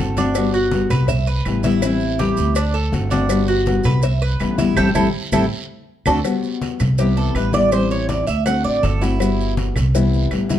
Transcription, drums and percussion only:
0.17 cowbell, high conga, short guiro, maracas
0.35 cowbell, high conga, long guiro, claves, maracas
0.53 high conga, maracas
0.71 cowbell, high conga, short guiro, maracas
0.90 cowbell, high conga, low conga, short guiro, claves, maracas
1.08 cowbell, high conga, low conga, long guiro, maracas
1.27 high conga, maracas
1.45 cowbell, high conga, short guiro, claves, maracas
1.63 cowbell, high conga, short guiro, maracas
1.82 cowbell, high conga, long guiro, claves, maracas
2.00 high conga, maracas
2.19 cowbell, high conga, short guiro, maracas
2.37 high conga, short guiro, maracas
2.55 cowbell, high conga, long guiro, claves, maracas
2.74 high conga, maracas
2.93 cowbell, high conga, short guiro, maracas
3.10 cowbell, high conga, short guiro, maracas
3.29 cowbell, high conga, long guiro, claves, maracas
3.48 high conga, maracas
3.66 cowbell, high conga, short guiro, maracas
3.84 cowbell, high conga, low conga, short guiro, claves, maracas
4.02 cowbell, high conga, long guiro, maracas
4.22 high conga, maracas
4.40 cowbell, high conga, short guiro, claves, maracas
4.58 cowbell, high conga, short guiro, maracas
4.76 cowbell, high conga, long guiro, claves, maracas
4.95 cowbell, high conga, long guiro, claves, maracas
5.32 cowbell, high conga, claves, maracas
6.06 cowbell, high conga, long guiro, claves, maracas
6.24 cowbell, high conga, long guiro, claves, maracas
6.43 high conga, maracas
6.62 cowbell, high conga, short guiro, maracas
6.80 cowbell, high conga, low conga, short guiro, claves, maracas
6.98 cowbell, high conga, long guiro, maracas
7.17 maracas
7.35 cowbell, high conga, short guiro, claves, maracas
7.53 cowbell, high conga, short guiro, maracas
7.72 cowbell, high conga, long guiro, claves, maracas
7.90 high conga, maracas
8.09 cowbell, high conga, short guiro, maracas
8.27 high conga, short guiro, maracas
8.46 cowbell, high conga, long guiro, claves, maracas
8.65 high conga, maracas
8.83 cowbell, high conga, short guiro, maracas
9.02 cowbell, short guiro, maracas
9.20 cowbell, high conga, long guiro, claves, maracas
9.39 high conga, maracas
9.57 cowbell, high conga, short guiro, maracas
9.76 cowbell, high conga, low conga, short guiro, claves, maracas
9.95 cowbell, high conga, long guiro, maracas
10.13 maracas
10.31 cowbell, high conga, short guiro, claves, maracas
10.49 cowbell, high conga, short guiro, maracas

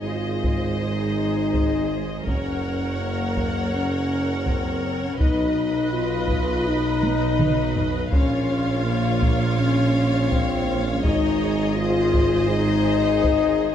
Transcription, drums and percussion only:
0.44 taiko
1.54 taiko
2.27 taiko
3.37 taiko
4.47 taiko
5.20 taiko
6.30 taiko
7.03 taiko high
7.39 taiko mid
7.76 taiko low
8.12 taiko
9.22 taiko
10.32 taiko
11.04 taiko
12.14 taiko
13.24 taiko

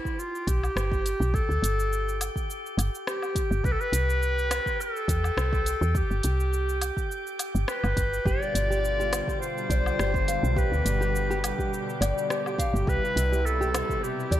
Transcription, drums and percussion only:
0.05 kick, shaker
0.20 shaker
0.35 shaker
0.47 kick, closed hi-hat, shaker
0.63 low woodblock, shaker
0.77 cross-stick, shaker
0.92 kick, shaker
1.06 closed hi-hat, shaker
1.22 shaker
1.34 kick, shaker
1.51 shaker
1.64 closed hi-hat, shaker
1.80 shaker
1.93 shaker
2.09 shaker
2.21 closed hi-hat, low woodblock, shaker
2.36 kick, shaker
2.50 shaker
2.66 shaker
2.79 closed hi-hat, low woodblock, shaker
2.95 shaker
3.07 cross-stick, shaker
3.22 low woodblock, shaker
3.35 kick, closed hi-hat, shaker
3.52 shaker
3.64 kick, shaker
3.81 shaker
3.93 closed hi-hat, shaker
4.10 shaker
4.23 shaker
4.39 shaker
4.51 cross-stick, closed hi-hat, low woodblock, shaker
4.66 kick, shaker
4.81 shaker
4.96 shaker
5.08 kick, closed hi-hat, shaker
5.24 low woodblock, shaker
5.38 cross-stick, shaker
5.53 kick, shaker
5.66 closed hi-hat, shaker
5.82 shaker
5.95 kick, shaker
6.11 shaker
6.23 closed hi-hat, shaker
6.40 shaker
6.53 shaker
6.69 shaker
6.82 closed hi-hat, low woodblock, shaker
6.97 kick, shaker
7.11 shaker
7.27 shaker
7.39 closed hi-hat, low woodblock, shaker
7.56 shaker
7.68 cross-stick, shaker
7.84 low woodblock, shaker
7.97 kick, closed hi-hat, shaker
8.14 shaker
8.26 kick, shaker
8.42 shaker
8.55 closed hi-hat, shaker
8.72 shaker
8.85 shaker
9.01 shaker
9.13 cross-stick, closed hi-hat, low woodblock, shaker
9.28 kick, shaker
9.43 shaker
9.58 shaker
9.70 kick, closed hi-hat, shaker
9.86 low woodblock, shaker
9.99 cross-stick, shaker
10.14 kick, shaker
10.28 closed hi-hat, shaker
10.45 shaker
10.56 kick, shaker
10.74 shaker
10.86 closed hi-hat, shaker
11.02 shaker
11.16 shaker
11.31 shaker
11.44 closed hi-hat, low woodblock, shaker
11.59 kick, shaker
11.74 shaker
11.89 shaker
12.02 closed hi-hat, low woodblock, shaker
12.18 shaker
12.30 cross-stick, shaker
12.46 low woodblock, shaker
12.58 kick, closed hi-hat, shaker
12.76 shaker
12.87 kick, shaker
13.05 shaker
13.17 closed hi-hat, shaker
13.33 shaker
13.47 shaker
13.62 shaker
13.74 cross-stick, closed hi-hat, low woodblock, shaker
13.89 kick, shaker
14.04 shaker
14.20 shaker
14.31 kick, closed hi-hat, shaker

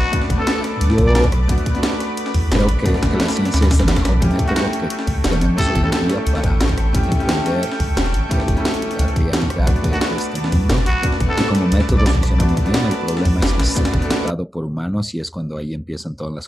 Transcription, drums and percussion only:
0.13 kick, closed hi-hat
0.22 snare
0.30 kick, closed hi-hat
0.47 snare, closed hi-hat
0.64 cross-stick, snare, closed hi-hat
0.81 closed hi-hat
0.90 snare
0.98 kick, closed hi-hat
1.15 snare, closed hi-hat
1.24 kick, snare, closed hi-hat
1.32 cross-stick, closed hi-hat
1.49 kick, closed hi-hat
1.58 closed hi-hat
1.66 kick, closed hi-hat
1.75 closed hi-hat
1.83 snare, closed hi-hat
1.92 snare
2.00 cross-stick, snare, closed hi-hat
2.17 closed hi-hat
2.26 snare
2.34 kick, closed hi-hat, open hi-hat
2.52 snare, closed hi-hat
2.60 snare, closed hi-hat
2.69 closed hi-hat
2.86 kick, closed hi-hat
2.94 snare
3.03 kick, snare, closed hi-hat
3.20 snare, closed hi-hat
3.28 snare, closed hi-hat
3.37 cross-stick, closed hi-hat
3.45 snare, closed hi-hat
3.54 snare, closed hi-hat
3.62 snare, closed hi-hat
3.71 kick, snare, closed hi-hat
3.79 snare, closed hi-hat
3.88 snare, closed hi-hat
3.96 kick, cross-stick, snare, closed hi-hat
4.05 cross-stick, snare, closed hi-hat
4.22 kick, closed hi-hat
4.31 closed hi-hat
4.39 kick, closed hi-hat
4.48 closed hi-hat
4.56 snare, closed hi-hat
4.65 snare
4.73 closed hi-hat
4.90 closed hi-hat
4.99 snare
5.07 kick, closed hi-hat, open hi-hat
5.24 snare, closed hi-hat
5.33 snare, closed hi-hat
5.41 closed hi-hat
5.58 kick, closed hi-hat
5.67 snare
5.75 kick, closed hi-hat
5.92 snare, closed hi-hat
6.09 cross-stick, snare, closed hi-hat
6.27 closed hi-hat
6.35 snare
6.44 kick, closed hi-hat
6.61 snare, closed hi-hat
6.69 kick, snare, closed hi-hat
6.78 cross-stick, closed hi-hat
6.95 kick, closed hi-hat
7.03 closed hi-hat
7.12 kick, closed hi-hat
7.20 closed hi-hat
7.29 snare, closed hi-hat
7.37 snare
7.46 cross-stick, snare, closed hi-hat
7.63 closed hi-hat
7.72 snare
7.80 kick, closed hi-hat, open hi-hat
7.97 snare, closed hi-hat
8.06 snare, closed hi-hat
8.14 closed hi-hat
8.31 kick, closed hi-hat
8.40 snare
8.48 kick, closed hi-hat
8.57 closed hi-hat
8.65 snare, closed hi-hat
8.74 closed hi-hat
8.82 closed hi-hat
8.91 closed hi-hat
8.99 closed hi-hat
9.08 closed hi-hat
9.16 kick, closed hi-hat
9.33 snare, closed hi-hat
9.42 kick, snare, closed hi-hat
9.50 cross-stick, closed hi-hat
9.67 kick, closed hi-hat
9.76 closed hi-hat
9.84 kick, closed hi-hat
9.93 closed hi-hat
10.01 snare, closed hi-hat
10.10 snare
10.18 closed hi-hat
10.35 closed hi-hat
10.44 snare
10.52 kick, closed hi-hat, open hi-hat
10.70 snare, closed hi-hat
10.78 snare, closed hi-hat
10.86 closed hi-hat
11.03 kick, closed hi-hat
11.12 snare
11.20 kick, closed hi-hat
11.38 snare, closed hi-hat
11.55 cross-stick, snare, closed hi-hat
11.72 closed hi-hat
11.80 snare
11.89 kick, closed hi-hat
12.06 snare, closed hi-hat
12.15 kick, snare, closed hi-hat
12.23 cross-stick, closed hi-hat
12.40 kick, closed hi-hat
12.49 closed hi-hat
12.57 kick, closed hi-hat
12.66 closed hi-hat
12.74 snare, closed hi-hat
12.83 snare
12.91 cross-stick, snare, closed hi-hat
13.08 closed hi-hat
13.17 snare
13.25 kick, closed hi-hat, open hi-hat
13.42 snare, closed hi-hat
13.51 snare, closed hi-hat
13.60 snare, closed hi-hat
13.68 snare
13.76 kick, closed hi-hat
13.85 snare, closed hi-hat
13.94 kick, snare, closed hi-hat
14.02 closed hi-hat
14.10 snare, closed hi-hat
14.19 snare

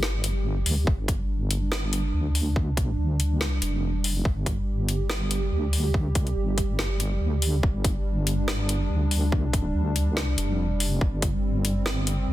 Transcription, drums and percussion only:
0.03 snare
0.24 closed hi-hat
0.66 open hi-hat
0.87 kick
1.08 kick, closed hi-hat
1.51 closed hi-hat
1.72 snare
1.93 closed hi-hat
2.35 open hi-hat
2.56 kick
2.77 kick, closed hi-hat
3.20 closed hi-hat
3.41 snare
3.62 closed hi-hat
4.04 open hi-hat
4.25 kick
4.46 kick, closed hi-hat
4.89 closed hi-hat
5.10 snare
5.31 closed hi-hat
5.73 open hi-hat
5.94 kick
6.15 kick, closed hi-hat
6.27 closed hi-hat
6.58 kick, closed hi-hat
6.79 snare
7.00 closed hi-hat
7.42 open hi-hat
7.63 kick
7.84 kick, closed hi-hat
8.27 closed hi-hat
8.48 snare
8.69 closed hi-hat
9.11 open hi-hat
9.32 kick
9.53 kick, closed hi-hat
9.96 closed hi-hat
10.17 snare
10.38 closed hi-hat
10.80 open hi-hat
11.01 kick
11.22 kick, closed hi-hat
11.65 closed hi-hat
11.86 snare
12.07 closed hi-hat

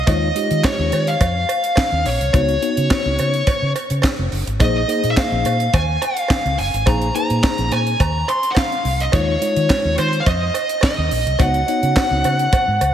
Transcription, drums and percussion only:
0.07 kick, closed hi-hat, cowbell
0.36 closed hi-hat
0.51 closed hi-hat
0.64 kick, snare, clap, closed hi-hat, cowbell
0.92 closed hi-hat, cowbell
1.07 closed hi-hat
1.21 kick, closed hi-hat, cowbell
1.49 closed hi-hat, cowbell
1.64 closed hi-hat
1.76 kick, snare, clap, closed hi-hat, cowbell
2.06 open hi-hat
2.21 closed hi-hat
2.33 kick, closed hi-hat, cowbell
2.49 closed hi-hat
2.62 closed hi-hat
2.77 closed hi-hat
2.90 kick, snare, clap, closed hi-hat, cowbell
3.19 closed hi-hat, cowbell
3.34 closed hi-hat
3.47 kick, closed hi-hat, cowbell
3.76 closed hi-hat, cowbell
3.90 closed hi-hat
4.02 kick, snare, clap, closed hi-hat, cowbell
4.32 open hi-hat
4.47 closed hi-hat
4.60 kick, closed hi-hat, cowbell
4.89 closed hi-hat
5.04 closed hi-hat
5.17 kick, snare, clap, closed hi-hat, cowbell
5.45 closed hi-hat, cowbell
5.60 closed hi-hat
5.74 kick, closed hi-hat, cowbell
6.02 closed hi-hat, cowbell
6.17 closed hi-hat
6.28 kick, snare, clap, closed hi-hat, cowbell
6.46 closed hi-hat
6.59 open hi-hat
6.74 closed hi-hat
6.86 kick, closed hi-hat, cowbell
7.02 closed hi-hat
7.15 closed hi-hat
7.30 closed hi-hat
7.43 kick, snare, clap, closed hi-hat, cowbell
7.58 closed hi-hat
7.72 closed hi-hat, cowbell
7.87 closed hi-hat
8.00 kick, closed hi-hat, cowbell
8.28 closed hi-hat, cowbell
8.43 closed hi-hat
8.55 kick, snare, clap, closed hi-hat, cowbell
8.72 closed hi-hat
8.85 open hi-hat
9.00 closed hi-hat
9.12 kick, closed hi-hat, cowbell
9.42 closed hi-hat
9.56 closed hi-hat
9.70 kick, snare, clap, closed hi-hat, cowbell
9.98 closed hi-hat, cowbell
10.13 closed hi-hat
10.26 kick, closed hi-hat, cowbell
10.54 closed hi-hat, cowbell
10.69 closed hi-hat
10.81 kick, snare, clap, closed hi-hat, cowbell
11.11 open hi-hat
11.27 closed hi-hat
11.39 kick, closed hi-hat, cowbell
11.54 closed hi-hat
11.68 closed hi-hat
11.83 closed hi-hat
11.96 kick, snare, clap, closed hi-hat, cowbell
12.24 closed hi-hat, cowbell
12.39 closed hi-hat
12.53 kick, closed hi-hat, cowbell
12.81 closed hi-hat, cowbell

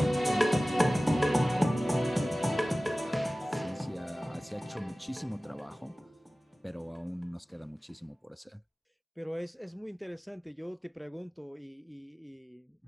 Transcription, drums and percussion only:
0.13 shaker
0.25 shaker
0.41 cross-stick, shaker
0.52 kick, shaker
0.68 shaker
0.80 cross-stick, shaker
0.95 kick, shaker
1.07 kick, shaker
1.22 cross-stick, shaker
1.35 shaker
1.50 shaker
1.62 kick, shaker
1.77 shaker
1.89 shaker
2.04 shaker
2.16 kick, shaker
2.32 shaker
2.43 shaker
2.59 cross-stick, shaker
2.71 kick, shaker
2.86 cross-stick, shaker
2.98 shaker
3.13 kick, cross-stick, snare, shaker
3.25 kick, shaker
3.40 shaker
3.53 cross-stick, snare, shaker
3.68 shaker
3.80 kick, shaker
3.95 shaker
4.08 shaker
4.23 shaker
4.35 kick, shaker
4.50 shaker
4.62 shaker
4.77 cross-stick, shaker
4.89 kick, shaker
5.04 shaker
5.16 cross-stick, shaker
5.31 kick, shaker
5.43 kick, shaker
5.58 cross-stick, shaker
5.71 shaker
5.86 shaker
5.98 kick, shaker
6.14 shaker
6.26 shaker
6.41 shaker
6.53 kick, shaker
6.68 shaker
6.80 shaker
6.95 cross-stick, shaker
7.07 kick, shaker
7.22 cross-stick, mid tom, shaker
7.34 shaker
7.50 kick, cross-stick, snare, shaker
7.61 kick, shaker
7.76 snare, shaker
7.89 cross-stick, snare, shaker
8.04 shaker

